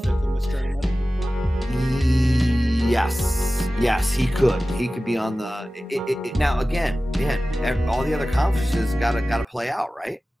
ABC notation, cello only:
X:1
M:4/4
L:1/8
Q:"Swing 16ths" 1/4=76
K:Ebm
V:1 name="Cello"
z2 G,2 B, D2 C | B,4 z4 | z2 B, C3 D2 |]